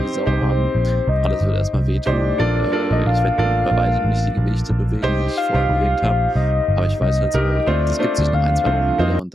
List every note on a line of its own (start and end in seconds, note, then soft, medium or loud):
0.00 0.26 D#4 medium
0.00 0.26 G4 medium
0.00 0.27 C5 medium
0.00 0.38 C5 loud
0.26 0.37 C2 medium
0.26 1.10 D#4 medium
0.26 1.11 G4 medium
0.26 1.11 C5 medium
0.41 0.65 C2 loud
0.41 1.10 C5 loud
0.75 0.98 A#1 medium
1.07 1.31 C2 loud
1.07 1.74 D#5 loud
1.41 1.64 G1 medium
1.73 1.97 C2 loud
2.06 2.30 C2 medium
2.06 2.28 D#4 medium
2.06 2.29 G4 medium
2.06 2.29 C5 medium
2.06 2.87 D5 loud
2.38 2.63 A#1 loud
2.38 2.61 A#3 medium
2.38 2.61 D4 medium
2.38 2.62 F4 medium
2.38 2.62 A4 medium
2.38 2.62 D5 medium
2.72 3.16 A#3 medium
2.72 3.16 D4 medium
2.72 3.16 F4 medium
2.72 3.16 A4 medium
2.72 3.16 D5 medium
2.91 3.01 A#1 loud
2.91 3.05 D#5 loud
3.05 3.29 A#1 loud
3.05 4.67 F5 loud
3.38 3.62 A1 medium
3.38 4.25 A#3 medium
3.38 4.25 D4 medium
3.38 4.25 F4 medium
3.38 4.25 A4 medium
3.38 4.25 D5 medium
3.71 3.95 A#1 loud
4.04 4.28 A1 loud
4.37 4.61 A#1 loud
4.70 4.94 A#1 loud
5.02 5.27 C2 medium
5.02 5.35 D#4 medium
5.02 5.35 G4 medium
5.02 5.36 C5 loud
5.37 6.32 F5 loud
5.54 5.65 C2 loud
5.54 6.38 D#4 medium
5.54 6.38 G4 medium
5.54 6.39 C5 medium
5.69 5.93 C2 loud
6.02 6.26 A#1 medium
6.35 6.59 C2 loud
6.35 6.97 D#5 loud
6.68 6.92 G1 medium
7.01 7.25 C2 loud
7.01 7.70 D#5 loud
7.34 7.58 C2 loud
7.34 7.56 D#4 medium
7.34 7.56 G4 medium
7.34 7.57 A#4 medium
7.66 7.91 D2 loud
7.66 7.89 A3 medium
7.66 7.89 C4 medium
7.66 7.89 D4 medium
7.66 7.90 F4 medium
7.66 7.90 C5 medium
7.66 8.00 D5 loud
7.99 8.43 A3 medium
7.99 8.43 C4 medium
7.99 8.43 D4 medium
7.99 8.43 F4 medium
7.99 8.44 C5 medium
7.99 8.35 D5 loud
8.18 8.29 D2 loud
8.33 8.57 D2 loud
8.33 9.02 F5 loud
8.65 8.89 C2 medium
8.65 8.98 A3 medium
8.65 8.97 C4 medium
8.65 8.99 D4 medium
8.65 8.98 F4 medium
8.65 8.98 C5 medium
8.98 9.19 F2 loud
8.98 9.19 A#3 medium
8.98 9.19 C4 medium
8.98 9.19 D#4 medium
8.98 9.19 F4 medium
8.98 9.19 C5 medium
8.98 9.19 D#5 loud